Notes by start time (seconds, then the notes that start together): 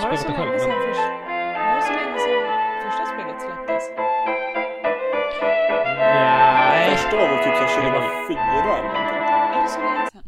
Already playing: D4 A4 A5
0.12 A2 A4 A5
0.41 C4 C5 C6
0.69 F2 C4 B4 B5
0.97 C4 A4 A5
1.26 F2 F4 F5
1.55 D#4 A4 A5
1.84 E2 D4 G#4 G#5
2.14 D4 B4 B5
2.45 A2 A4 A5
2.76 C4
3.07 A2
3.38 C4
3.67 A2 E4 C5 E5
3.97 A2 E4 C5 A5
4.26 A2 E4 C5 G5
4.55 A2 E4 C5 F5
4.84 G#2 D4 B4 E5
5.00 C5
5.12 G#2 D4 B4 D5
5.41 G#2 D4 B4 E5
5.69 G#2 D4 B4
5.85 F5
5.97 A2 C4 A4 E5
6.28 A5
6.56 D2 D4 A4 G5
6.72 E5
6.86 C4 F5
7.15 E2 B3 G#4 E5
8.36 A2 C4 E4 A5
8.65 C6
8.94 G#2 D4 B5
9.23 A5
9.52 A2 C4 A5
9.81 C6
9.96 A5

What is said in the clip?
spelat det själv, länge men först... Var det så länge sedan första spelet släpptes? nej. Första var väl typ så här Det var- 2004 eller någonting. Är det så länge sedan?